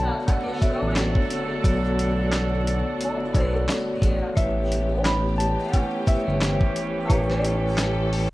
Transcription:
Already playing: string section D3 A3 B3 F#4, vibraphone B3 F#4 A4 C#5 D5, clean electric guitar A5
0.28 horn section F#3 D4 A4, clean electric guitar F#5, kick, closed hi-hat
0.61 vibraphone B3 F#4 A4 C#5 D5, clean electric guitar E5, kick, closed hi-hat
0.82 analog synth bass A1
0.96 snare, clap, closed hi-hat
1.15 kick
1.30 closed hi-hat
1.63 analog synth bass B1, vibraphone B3 F#4 A4 C#5 D5, string section B3, kick, closed hi-hat
1.99 closed hi-hat
2.33 snare, clap, closed hi-hat
2.67 closed hi-hat
3.01 closed hi-hat
3.32 analog synth bass B1, vibraphone B3 F#4 A4 C#5 D5, kick, closed hi-hat
3.69 snare, clap, closed hi-hat
4.02 analog synth bass A1, kick, closed hi-hat
4.36 analog synth bass A1, string section E3 G4, vibraphone A3 E4 G4 B4 C#5, clean electric guitar E5, kick, closed hi-hat
4.72 closed hi-hat
5.05 clean electric guitar B5, snare, clap, closed hi-hat
5.38 clean electric guitar A5, closed hi-hat
5.72 horn section E3 C#4 G4, clean electric guitar F#5, kick, closed hi-hat
6.06 vibraphone A3 E4 G4 B4 C5, clean electric guitar E5, kick, closed hi-hat
6.16 vibraphone C#5
6.28 analog synth bass G1
6.41 snare, clap, closed hi-hat
6.61 kick
6.76 closed hi-hat
7.08 analog synth bass A1, vibraphone A3 E4 G4 B4 C#5, string section A4, kick, closed hi-hat
7.30 snare
7.45 closed hi-hat
7.78 snare, clap, closed hi-hat
8.13 open hi-hat

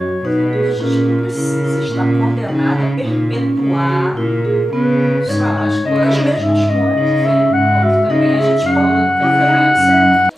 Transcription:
Already playing: cello F#2, vibraphone F#4, clarinet C#5
0.24 cello B2, vibraphone D#4, clarinet B4
0.53 vibraphone G#4
0.80 cello A#2, vibraphone C#4, clarinet A#4
1.09 clarinet A#4
1.36 cello C#3, vibraphone E4
1.64 vibraphone E4
1.92 cello A#2, vibraphone C#4
2.49 cello C#3, vibraphone D#4
2.76 vibraphone C#4
3.04 cello A#2, vibraphone D#4
3.33 vibraphone C#4
3.61 cello C#3
3.89 vibraphone F#4
4.17 cello A#2, vibraphone E4, clarinet A#4
4.45 vibraphone G#4
4.73 cello C#3, vibraphone B3, clarinet B4
5.28 cello G#2, vibraphone D#4, clarinet C#5
5.58 vibraphone D#4
5.85 cello C#3, vibraphone C#4, clarinet D#5
6.05 clarinet E5
6.14 clarinet D#5
6.23 clarinet C#5
6.33 clarinet D#5
6.41 cello G#2, vibraphone D#4, clarinet E5
6.69 vibraphone C#4, clarinet D#5
6.97 cello C#3, vibraphone D#4
7.25 vibraphone C#4, clarinet E5
7.53 cello G#2, clarinet F#5
7.82 vibraphone F#4, clarinet E5
8.09 cello C#3, vibraphone D#4, clarinet D#5
8.38 vibraphone G#4, clarinet E5
8.65 cello F#2, vibraphone C#4, clarinet F#5
9.21 cello C#3, vibraphone E4
9.50 vibraphone D#4
9.78 cello F#2, vibraphone C#4

